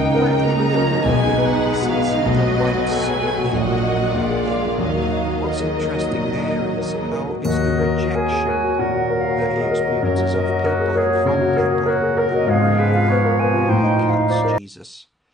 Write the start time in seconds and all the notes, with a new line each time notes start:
Already playing: C#2 C#3 A#3 D#4 A#4 G5
0.00 D#4
0.15 A#4
0.31 D#4
0.44 A#3 D#4 A#4 A#5
0.59 G#4
0.75 C#4 A#4
0.90 D#4
1.05 B1 B2 G#3 B3 D#4 B4 G#5
1.21 D#4
1.36 B4
1.46 F#5
1.52 D#4
1.66 G#4
1.82 F#4
1.87 F5
1.97 G#4
2.12 D#4
2.26 B1 F#3 A3 F#4 B4 D#5
2.41 F#4
2.58 B4
2.75 F#4
2.91 A4 G#5
3.07 G#4
3.22 A4
3.38 F#4
3.52 A#1 A#2 F#3 A#3 F#4 D#5 F#5
3.67 F#4
3.82 D#5
3.98 F#4
4.13 A#1 G#3 A#3 F4 D5
4.30 G#4
4.45 D5 F5
4.62 G#4
4.78 D#2 D#3 F#3 A#3 D#4 D#5 F5
4.96 F#4
5.11 D#5
5.28 F#4
5.44 F#3 A#3 D#4 A#4 D#5
5.60 G#4
5.77 A#4
5.95 F#4
6.11 A#2
6.27 F#4
6.44 D#5
6.61 F#4
6.77 A#4
6.94 G#4
7.11 A#4
7.28 F#4
7.43 D#2 F#3 A#3 F#4 D#5, triangle
7.61 F#4
7.79 A#4
7.97 F#4
8.15 G#4 A#4 G#5
8.32 G#4
8.47 F#4 A#4
8.63 F#4
8.79 A#2 A#4 F#5
8.94 F#4
9.10 A#4
9.21 F#4 F5
9.40 A#4
9.56 G#4
9.61 D#5
9.71 A#4
9.87 F#4
10.03 F#2 A#4 C#5
10.18 F#4
10.34 A#4 D#5
10.49 F#4
10.64 F#4 A#4
10.80 G#4
10.96 G#4 A#4 C#5
11.10 F#4
11.25 C#3 A#4
11.41 F#4
11.57 G#4 A#4
11.71 F#4
11.86 F#4 A#4
12.02 G#4
12.17 A#4
12.32 F#4 D#5
12.47 G#2 F3 B3 G#4 F5
12.63 F4
12.79 G#4 B4
12.95 F4
13.09 B4 C#5
13.25 A#4
13.39 B4 G#5
13.54 F4
13.69 A2 D#4 C5 G5
13.83 D#4
13.98 F4
14.10 F5
14.14 D#4
14.29 C5 D5
14.44 A#4
14.50 D#5